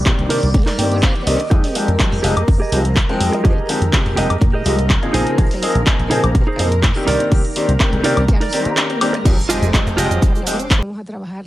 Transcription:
Already playing: D5 D6
0.05 D#3 A#3 C4 D4 G4, muted clean electric guitar stroke, kick, clap, closed hi-hat
0.19 C2, closed hi-hat
0.29 C3 D#3 A#3 C4 D4 D#4 G4 A#4 D5, open hi-hat
0.43 C2, closed hi-hat
0.54 kick, closed hi-hat
0.66 D#4 A#4 D5, clap, open hi-hat
0.79 G2 D#3 A#3 C4 G4 D5 G5, open hi-hat
0.92 closed hi-hat
1.02 F5, muted clean electric guitar stroke, kick, clap, closed hi-hat
1.15 muted clean electric guitar stroke, closed hi-hat
1.27 C2 D#3 A#3 C4 D4 G4 D#5, open hi-hat
1.39 muted clean electric guitar stroke, closed hi-hat
1.50 F2 F3 G#3 C4 D#4 G4 G#4 A#4 D#5 A#5, kick, closed hi-hat
1.64 open hi-hat
1.75 F3 G#3 C4 D#4 G4, open hi-hat
1.88 F2, closed hi-hat
1.99 F3 G#3 C4 D#4 G4, muted clean electric guitar stroke, kick, clap, closed hi-hat
2.12 F2, closed hi-hat
2.23 F1 F3 G#3 C4 D#4 G4 G#4 D#5, open hi-hat
2.37 F2, closed hi-hat, high woodblock
2.48 F2, kick, closed hi-hat
2.60 G4 G#4 D#5
2.72 C2 F3 G#3 C4 D#4 G4, open hi-hat
2.85 closed hi-hat
2.95 muted clean electric guitar stroke, kick, clap, closed hi-hat
3.08 F3 G#3 C4 D#4 G5, muted clean electric guitar stroke, closed hi-hat
3.21 F2, open hi-hat
3.33 muted clean electric guitar stroke, closed hi-hat
3.44 F2 F3 G#3 C4 D#4 G4 G#4 D#5, kick, closed hi-hat
3.69 F3 G#3 C4 D#4 G4, open hi-hat
3.81 F2, closed hi-hat
3.92 F3 G#3 C4 D#4 G4, muted clean electric guitar stroke, kick, clap, closed hi-hat
4.06 F2, closed hi-hat
4.16 F1 F3 G#3 C4 D#4 G4 G#4 D#5, open hi-hat
4.30 F2, closed hi-hat, high woodblock
4.41 F2, kick, closed hi-hat
4.53 G4 G#4 D#5
4.65 C2 F3 G#3 C4 D#4 G4 D#5, open hi-hat
4.79 closed hi-hat
4.89 muted clean electric guitar stroke, kick, clap, closed hi-hat
5.02 F3 A#3 C4 D#4 G#4, muted clean electric guitar stroke, closed hi-hat
5.13 A#1 D#4 G#4 C5 G#5, open hi-hat
5.27 closed hi-hat
5.38 A#1 F3 A#3 C4 D#4 G#4, kick, closed hi-hat
5.51 open hi-hat
5.62 F3 A#3 C4 D#4 G#4, open hi-hat
5.75 A#1, closed hi-hat
5.86 F3 A#3 C4 D#4 G#4, muted clean electric guitar stroke, kick, clap, closed hi-hat
5.99 A#1, closed hi-hat
6.10 A#2 F3 A#3 C4 D#4 G#4 C5, open hi-hat
6.24 A#1, closed hi-hat, high woodblock
6.35 kick, closed hi-hat
6.47 D#4 G#4 C5
6.59 F2 F3 A#3 C4 D#4 G#4, open hi-hat
6.72 closed hi-hat
6.82 muted clean electric guitar stroke, kick, clap, closed hi-hat
6.95 D#3 A#3 C4 D4 G4, muted clean electric guitar stroke, closed hi-hat
7.07 C2 D#4 A#4 D5, open hi-hat
7.20 closed hi-hat
7.32 C2 D#3 A#3 C4 D4 G4, kick, closed hi-hat
7.45 closed hi-hat
7.56 D#3 A#3 C4 D4 G4, open hi-hat
7.68 C2, closed hi-hat
7.80 D#3 A#3 C4 D4 G4, muted clean electric guitar stroke, kick, clap, closed hi-hat
7.93 C2, closed hi-hat
8.04 C3 D#3 A#3 C4 D4 D#4 G4 A#4 D5, open hi-hat
8.17 C2, closed hi-hat, high woodblock
8.28 kick, closed hi-hat
8.40 D#4 A#4 D5, open hi-hat
8.53 D#3 A#3 C4 G4 D5, open hi-hat
8.65 muted slap bass stroke, closed hi-hat
8.76 muted clean electric guitar stroke, clap, closed hi-hat
8.89 muted clean electric guitar stroke, closed hi-hat
9.01 D#3 A#3 C4 D4 G4, open hi-hat, high woodblock
9.13 muted clean electric guitar stroke, closed hi-hat
9.25 F2 F3 G#3 C4 D#4 G4 C5 D6, kick, closed hi-hat, crash, impact, cabasa
9.39 cabasa
9.49 F3 G#3 C4 D#4 F4 G4 G#4 D#5, open hi-hat, cabasa
9.62 F2, closed hi-hat, cabasa
9.74 F3 G#3 C4 D#4 G4, kick, clap, closed hi-hat, cabasa
9.86 F2, muted clean electric guitar stroke, closed hi-hat, cabasa
9.97 F1 F3 G#3 C4 D#4 F4 G4 G#4 D#5, open hi-hat, cabasa
10.11 F2, closed hi-hat, cabasa
10.22 kick, closed hi-hat, cabasa
10.35 cabasa
10.46 F3 G#3 C4 D#4 G4, open hi-hat, cabasa
10.60 closed hi-hat, cabasa
10.71 kick, clap, closed hi-hat, cabasa

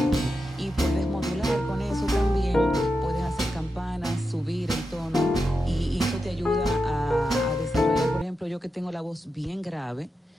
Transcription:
Already playing: D3 A#3 C4 D4
0.12 C2, brush sweep, kick, snare, crash
0.77 D2 D3 A#3 C4 E4, kick, snare, hi-hat pedal
1.22 snare
1.43 C2, brush sweep, kick, snare
1.48 A#4
1.90 D4
2.08 A#1, kick, snare, hi-hat pedal
2.12 G4
2.54 D3 A#3 C4 E4 A#4
2.73 C2, brush sweep, kick, snare
2.77 A4
3.38 A#1, kick, snare, hi-hat pedal
4.04 A1, brush sweep, kick, snare
4.69 G1, kick, snare, hi-hat pedal
5.14 D#3 G3 A3 F4, snare
5.34 F1, brush sweep, kick, snare
6.00 G1, kick, snare, hi-hat pedal
6.45 G#4
6.64 A1 A4, brush sweep, kick, snare
7.10 A#4
7.30 A#1, kick, snare, hi-hat pedal
7.35 C5
7.74 D3 A#3 C4 E4 A4, kick, snare
7.95 C2, brush sweep, kick, snare
8.00 A#4

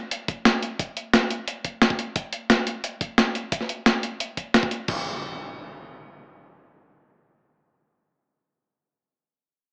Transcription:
0.11 closed hi-hat
0.28 kick, closed hi-hat
0.45 snare, closed hi-hat
0.63 closed hi-hat
0.79 kick, closed hi-hat
0.97 closed hi-hat
1.14 snare, closed hi-hat
1.30 closed hi-hat
1.48 closed hi-hat
1.65 kick, closed hi-hat
1.82 snare, closed hi-hat
1.90 kick
1.99 closed hi-hat
2.16 kick, closed hi-hat
2.33 closed hi-hat
2.50 snare, closed hi-hat
2.67 closed hi-hat
2.84 closed hi-hat
3.01 kick, closed hi-hat
3.18 snare, closed hi-hat
3.35 closed hi-hat
3.52 kick, closed hi-hat
3.61 snare
3.69 closed hi-hat
3.86 snare, closed hi-hat
4.03 closed hi-hat
4.20 closed hi-hat
4.37 kick, closed hi-hat
4.54 snare, closed hi-hat
4.63 kick
4.71 closed hi-hat
4.88 kick, crash, impact

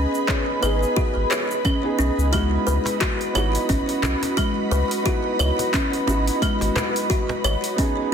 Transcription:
Already playing: B3 C#4 D#4 G#4 B4 D#5 B5
0.15 shaker
0.28 C#5, kick, clap, shaker
0.60 G#1 B3 D#4 B4, claves, shaker
0.64 G#4
0.83 shaker
0.96 F#4, kick, shaker
1.16 G#1
1.31 C#5, clap, shaker
1.51 shaker
1.65 C#4, kick, claves, shaker
1.83 B3 D#4 G#4
1.99 B1 C#4, shaker
2.18 C#2, shaker
2.31 G#3 B3 D#4 E4 F#4 D#5 B5, kick, open hi-hat, claves, shaker
2.35 F#4
2.67 C#2 B4, shaker
2.86 cajon slap, open hi-hat, shaker
3.01 F#4, kick, clap, open hi-hat, shaker
3.21 open hi-hat
3.33 G#1 B3 D#4 E4 C#5, cajon slap, claves, shaker
3.37 F#4
3.55 open hi-hat, shaker
3.69 G#1 C#4, kick, open hi-hat, shaker
3.89 open hi-hat
4.03 B1 C#4, cajon bass, clap, shaker
4.23 cajon slap, open hi-hat, shaker
4.37 G#3, kick, open hi-hat, claves, shaker
4.71 C#2 B4, shaker
4.91 open hi-hat, shaker
5.04 B3 D#4 E4 F#4, kick, open hi-hat, shaker
5.39 C#2 C#5, claves, shaker
5.59 cajon slap, open hi-hat, shaker
5.74 C#4, kick, clap, open hi-hat, shaker
5.93 open hi-hat
6.06 G#1 B3 C#4 D#4 E4 F#4, cajon slap, shaker
6.27 open hi-hat, shaker
6.42 G#3, kick, open hi-hat, claves, shaker
6.61 G#1, cajon slap, open hi-hat
6.76 B4, cajon bass, cajon slap, clap, shaker
6.96 open hi-hat, shaker
7.10 F#4, kick, open hi-hat, shaker
7.29 cajon slap
7.44 G#1 C#5, claves, shaker
7.64 open hi-hat, shaker
7.76 B3 C#4 D#4 G#4 B4 D#5 B5, kick, open hi-hat, shaker

